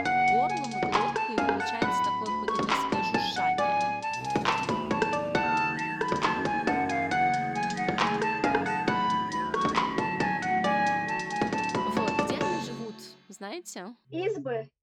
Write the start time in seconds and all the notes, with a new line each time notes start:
0.05 F#1 F#5, closed hi-hat
0.28 closed hi-hat
0.49 G#5, closed hi-hat
0.57 closed hi-hat
0.64 closed hi-hat
0.71 F#5, closed hi-hat
0.83 F#1, kick
0.94 G#5, clap, closed hi-hat
1.01 closed hi-hat
1.08 closed hi-hat
1.16 A5, cross-stick, closed hi-hat
1.38 F#2 F5 G#5, kick, closed hi-hat
1.49 cross-stick
1.60 F#5 A5, open hi-hat
1.82 D1 F#5 B5, kick, closed hi-hat
2.04 closed hi-hat
2.26 D2 B5, closed hi-hat
2.48 C#6, cross-stick, closed hi-hat
2.55 A1, kick, closed hi-hat
2.63 closed hi-hat
2.70 B5, clap, closed hi-hat
2.92 D1 A5, kick, closed hi-hat
3.14 D1 G#5 A5, kick, closed hi-hat
3.36 F#5, closed hi-hat
3.58 D1 D5 G#5, closed hi-hat
3.81 closed hi-hat
4.02 A5, closed hi-hat
4.13 closed hi-hat
4.25 G#5, closed hi-hat
4.30 closed hi-hat
4.36 D1, kick, closed hi-hat
4.41 closed hi-hat
4.47 A5, clap, closed hi-hat
4.52 closed hi-hat
4.58 closed hi-hat
4.63 closed hi-hat
4.69 D2 B5, kick, closed hi-hat
4.91 D1 C#5 A5, kick, closed hi-hat
5.02 cross-stick, closed hi-hat
5.13 D5, closed hi-hat
5.35 F#1 C#3 F#3 A3 F#4 F#5 A5, kick, closed hi-hat
5.57 closed hi-hat
5.79 A5, closed hi-hat
6.01 B5, cross-stick, closed hi-hat
6.08 F#1, kick, closed hi-hat
6.16 closed hi-hat
6.23 A5, clap, closed hi-hat
6.34 F#2
6.45 F#1 G#5, kick, closed hi-hat
6.67 F#2 F#5 A5, kick, closed hi-hat
6.89 F5 G#5, closed hi-hat
7.11 F#1 G#4 F#5, closed hi-hat
7.34 closed hi-hat
7.55 G#5, closed hi-hat
7.63 closed hi-hat
7.70 closed hi-hat
7.77 F#5, closed hi-hat
7.88 F#1, kick
8.00 G#5, clap, closed hi-hat
8.07 closed hi-hat
8.14 closed hi-hat
8.22 A5, cross-stick, closed hi-hat
8.44 F#2 F5 G#5, kick, closed hi-hat
8.55 cross-stick
8.66 F#5 A5, open hi-hat
8.88 D1 D3 F#4 F#5 B5, kick, closed hi-hat
9.10 closed hi-hat
9.32 D2 B5, closed hi-hat
9.54 C#6, cross-stick, closed hi-hat
9.61 A1, kick, closed hi-hat
9.69 closed hi-hat
9.76 B5, clap, closed hi-hat
9.98 D1 A5, kick, closed hi-hat
10.20 D1 G#5 A5, kick, closed hi-hat
10.42 F#5, closed hi-hat
10.64 D1 D5 G#5, closed hi-hat
10.87 closed hi-hat
11.08 A5, closed hi-hat
11.19 closed hi-hat
11.30 G#5, closed hi-hat
11.36 closed hi-hat
11.41 D1, kick, closed hi-hat
11.47 closed hi-hat
11.53 A5, kick, closed hi-hat
11.58 closed hi-hat
11.64 closed hi-hat
11.69 closed hi-hat
11.75 D2 B5, kick, closed hi-hat
11.97 D1 C#5 A5, kick, closed hi-hat
12.08 kick, closed hi-hat
12.19 D5, kick, closed hi-hat
12.30 kick
12.41 F#1 C#3 F#3 A3 F#4 C#5 A5, kick, crash